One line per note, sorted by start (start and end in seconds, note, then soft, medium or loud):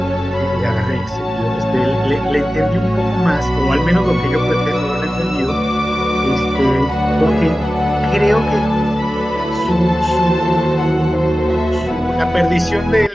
0.00 1.07 F#1 soft
0.00 1.07 F#2 soft
0.00 1.07 F#3 soft
0.00 1.07 C#4 soft
0.00 1.07 A4 soft
0.00 1.08 C#5 soft
0.00 0.35 A5 medium
0.35 1.12 B5 soft
1.10 3.33 A1 soft
1.10 3.33 A2 soft
1.10 2.56 F#3 soft
1.10 2.56 C#4 soft
1.10 2.57 F#4 soft
1.10 2.57 C#5 soft
1.10 2.21 A5 medium
2.24 2.60 F#5 medium
2.59 3.32 F#3 soft
2.59 3.32 C#4 soft
2.59 3.32 F#4 soft
2.59 3.32 C#5 soft
2.59 2.97 C#5 medium
2.97 3.34 A5 medium
3.33 5.45 B1 soft
3.33 5.45 B2 soft
3.33 5.45 F#3 soft
3.33 5.49 D4 soft
3.33 5.46 F#4 soft
3.33 5.49 B4 soft
3.33 4.04 B5 medium
4.05 4.39 C#6 medium
4.38 4.75 D6 medium
4.76 5.49 E6 medium
5.49 9.71 D2 soft
5.49 9.71 D2 medium
5.49 6.88 F#3 soft
5.49 6.88 D4 soft
5.49 6.89 F#4 medium
5.49 6.88 B4 medium
5.49 6.56 D6 medium
6.56 6.91 B5 medium
6.90 7.61 F#3 medium
6.90 7.60 D4 medium
6.90 7.26 F#4 medium
6.90 7.60 B4 medium
6.90 7.26 F#5 medium
7.25 7.62 G#4 soft
7.25 7.61 E5 medium
7.61 8.97 F#3 soft
7.61 8.97 D4 soft
7.61 9.00 A4 medium
7.61 8.98 B4 medium
7.61 8.30 F#5 medium
8.30 8.64 G#5 medium
8.65 9.00 A5 medium
8.99 9.69 F#3 medium
8.99 9.35 D4 medium
8.99 9.70 A4 soft
8.99 9.70 B4 soft
8.99 9.70 B5 medium
9.35 9.70 E4 soft
9.70 11.84 D#2 soft
9.70 11.85 D#2 medium
9.70 11.13 F#3 soft
9.70 11.14 F#4 soft
9.70 11.14 A4 medium
9.70 11.16 C5 medium
9.70 10.80 A5 medium
10.78 11.15 F#5 medium
11.14 11.87 F#3 medium
11.14 11.87 F#4 medium
11.14 11.87 A4 soft
11.14 11.51 C5 medium
11.14 11.87 C5 soft
11.50 11.87 E5 medium
11.87 13.06 E1 medium
11.87 13.06 E2 soft
11.87 12.60 B3 soft
11.87 12.61 E4 soft
11.87 12.61 B4 soft
11.87 12.62 F#5 medium
12.60 13.06 B3 soft
12.60 13.06 E4 soft
12.60 13.06 B4 soft
12.60 12.98 G#5 medium
12.98 13.06 A5 soft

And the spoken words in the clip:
le agarré sentido, este, le, entendí un poco más, o al menos lo que yo pretendo haberle entendido, este, porque creo que su, su, su la perdición del